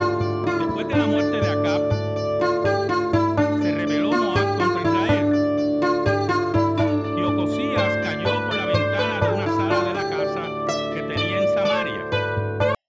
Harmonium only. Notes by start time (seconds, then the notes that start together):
Already playing: D2 A2
0.93 D2 A2
6.79 D2 A2
12.61 D2 A2